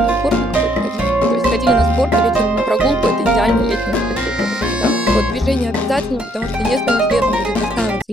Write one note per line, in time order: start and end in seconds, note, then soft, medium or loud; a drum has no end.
0.00 0.51 G1 loud
0.00 0.30 F5 loud
0.08 0.31 C#4 soft
0.08 0.53 F4 medium
0.08 0.31 F4 soft
0.08 0.31 C5 medium
0.08 high bongo soft
0.08 high conga soft
0.31 0.53 F3 medium
0.31 0.53 A#3 medium
0.31 0.53 C#4 medium
0.31 0.54 F4 medium
0.31 0.52 C5 medium
0.31 0.55 F5 medium
0.31 high bongo medium
0.31 high conga loud
0.31 short guiro medium
0.53 0.75 A#1 medium
0.53 0.98 C4 medium
0.53 0.76 C#4 soft
0.53 0.76 F4 soft
0.53 0.76 C5 medium
0.53 0.97 D#5 medium
0.53 short guiro medium
0.76 muted nylon-string guitar stroke medium
0.76 high bongo medium
0.76 high conga soft
0.76 low conga medium
0.76 long guiro medium
0.76 claves medium
0.98 1.21 A#1 loud
0.98 1.21 C#4 soft
0.98 1.43 F4 medium
0.98 1.21 F4 soft
0.98 1.21 C5 medium
0.98 1.69 C#5 medium
0.98 high bongo soft
0.98 high conga soft
0.98 low conga medium
1.21 1.66 F3 medium
1.21 1.66 A#3 medium
1.21 1.66 C#4 medium
1.21 1.67 F4 medium
1.21 high bongo medium
1.21 low bongo medium
1.21 high conga medium
1.21 short guiro medium
1.44 1.66 A#1 medium
1.44 1.66 C5 medium
1.44 high bongo soft
1.44 high conga medium
1.44 short guiro medium
1.44 claves medium
1.66 1.77 F1 medium
1.66 1.89 C3 medium
1.66 1.89 F3 medium
1.66 1.89 G#3 medium
1.66 2.11 C4 medium
1.66 1.89 C4 medium
1.66 1.88 G4 medium
1.66 2.12 F5 loud
1.66 high bongo medium
1.66 high conga soft
1.66 long guiro medium
1.78 2.32 D#2 medium
1.89 2.11 G#3 soft
1.89 2.12 C4 soft
1.89 2.11 G4 soft
1.89 high bongo soft
1.89 high conga soft
2.11 2.34 C3 medium
2.11 2.34 F3 medium
2.11 2.34 G#3 medium
2.11 2.34 C4 medium
2.11 2.34 F4 medium
2.11 2.34 G4 medium
2.11 2.35 F5 medium
2.11 high bongo medium
2.11 high conga loud
2.11 short guiro medium
2.11 claves medium
2.34 2.56 F1 medium
2.34 2.56 G#3 soft
2.34 2.57 C4 soft
2.34 2.57 G4 medium
2.34 2.79 C5 medium
2.34 2.58 D#5 medium
2.34 short guiro medium
2.57 2.81 C5 medium
2.57 muted nylon-string guitar stroke medium
2.57 high bongo medium
2.57 high conga soft
2.57 long guiro medium
2.79 3.01 F1 loud
2.79 3.02 G#3 soft
2.79 3.02 C4 medium
2.79 3.02 F4 medium
2.79 3.02 G4 medium
2.79 3.26 D#5 medium
2.79 high bongo soft
2.79 high conga soft
2.79 claves medium
3.02 3.47 C3 medium
3.02 3.46 F3 medium
3.02 3.48 G#3 medium
3.02 3.48 C4 medium
3.02 3.48 G4 medium
3.02 3.25 C5 medium
3.02 high bongo medium
3.02 low bongo medium
3.02 high conga medium
3.02 short guiro medium
3.25 3.47 F1 medium
3.25 3.70 A#4 medium
3.25 4.80 F5 medium
3.25 high bongo soft
3.25 high conga medium
3.25 short guiro medium
3.47 3.58 A#1 medium
3.47 3.69 F3 medium
3.47 3.70 A#3 medium
3.47 3.70 C#4 medium
3.47 3.70 F4 medium
3.47 3.69 C5 medium
3.47 high bongo medium
3.47 high conga soft
3.47 long guiro medium
3.47 claves medium
3.59 4.13 G1 medium
3.70 3.92 C#4 soft
3.70 4.15 F4 medium
3.70 3.93 F4 soft
3.70 3.95 C5 medium
3.70 3.92 C5 medium
3.70 high bongo soft
3.70 high conga soft
3.93 4.15 F3 medium
3.93 4.15 A#3 medium
3.93 4.15 C#4 medium
3.93 4.15 F4 medium
3.93 4.18 G#4 medium
3.93 4.14 C5 medium
3.93 high bongo medium
3.93 high conga loud
3.93 short guiro medium
4.15 4.37 A#1 medium
4.15 4.60 C4 medium
4.15 4.38 C#4 soft
4.15 4.38 F4 soft
4.15 4.64 A#4 medium
4.15 4.37 C5 medium
4.15 short guiro medium
4.39 muted nylon-string guitar stroke medium
4.39 high bongo medium
4.39 high conga soft
4.39 low conga medium
4.39 long guiro medium
4.39 claves medium
4.61 4.83 A#1 medium
4.61 4.83 C#4 soft
4.61 5.06 F4 medium
4.61 4.83 F4 soft
4.61 4.83 C5 soft
4.61 5.30 C#5 loud
4.61 high bongo soft
4.61 high conga loud
4.83 5.28 F3 medium
4.83 5.28 A#3 medium
4.83 5.28 C#4 medium
4.83 5.29 F4 medium
4.83 high bongo medium
4.83 low bongo medium
4.83 high conga medium
4.83 short guiro medium
5.07 5.28 A#1 medium
5.07 5.29 C5 medium
5.07 high bongo medium
5.07 low conga loud
5.07 short guiro medium
5.07 claves medium
5.29 5.40 F1 medium
5.29 5.51 C3 medium
5.29 5.51 F3 medium
5.29 5.51 G#3 medium
5.29 5.51 C4 medium
5.29 5.50 G4 medium
5.29 high conga soft
5.29 long guiro medium
5.41 5.94 D#2 loud
5.51 5.74 G#3 soft
5.51 5.74 C4 soft
5.51 5.73 G4 soft
5.51 high conga soft
5.74 5.96 C3 medium
5.74 5.96 F3 medium
5.74 5.96 G#3 medium
5.74 5.96 C4 medium
5.74 5.95 G4 medium
5.74 high conga loud
5.74 short guiro medium
5.74 claves medium
5.96 6.19 F1 medium
5.96 6.18 G#3 soft
5.96 6.18 C4 soft
5.96 6.18 G4 medium
5.96 short guiro medium
6.19 6.51 F5 medium
6.19 muted nylon-string guitar stroke medium
6.19 high conga soft
6.19 long guiro medium
6.41 6.64 F1 loud
6.41 6.63 G#3 soft
6.41 6.64 C4 soft
6.41 6.63 G4 soft
6.41 high conga soft
6.41 claves medium
6.54 6.64 G5 medium
6.63 7.08 C3 medium
6.63 7.08 F3 medium
6.63 7.09 G#3 medium
6.63 7.09 C4 medium
6.63 7.09 G4 medium
6.63 6.76 G#5 loud
6.63 high conga medium
6.63 short guiro medium
6.77 6.87 G5 medium
6.87 7.09 F1 medium
6.87 6.99 F5 loud
6.87 high conga medium
6.87 short guiro medium
6.99 7.10 D#5 medium
7.09 7.21 A#1 medium
7.09 7.31 F3 medium
7.09 7.32 A#3 medium
7.09 7.32 C#4 medium
7.09 7.31 F4 medium
7.09 7.30 C5 medium
7.09 7.21 C#5 medium
7.09 high conga soft
7.09 long guiro medium
7.09 claves medium
7.22 7.75 G1 medium
7.22 7.33 C5 medium
7.31 7.54 C#4 soft
7.31 7.54 F4 soft
7.31 7.44 A#4 medium
7.31 7.54 C5 soft
7.31 high conga soft
7.45 7.55 G#4 medium
7.54 7.77 F3 medium
7.54 7.77 A#3 medium
7.54 7.77 C#4 medium
7.54 7.77 F4 medium
7.54 7.63 G4 medium
7.54 7.75 C5 medium
7.54 high conga loud
7.54 short guiro medium
7.63 7.70 G#4 medium
7.71 7.78 G4 medium
7.77 7.99 A#1 medium
7.77 7.99 C#4 soft
7.77 8.00 F4 medium
7.77 7.89 F4 medium
7.77 7.99 C5 medium
7.77 short guiro medium
7.89 8.00 G4 medium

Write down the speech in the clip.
на спорт на какой-то ходить. То есть ходили на спорт и вечером на прогулку— это идеальная летняя стратегия вообще, да? Вот движение обязательно, потому что если у нас летом будет застаиваться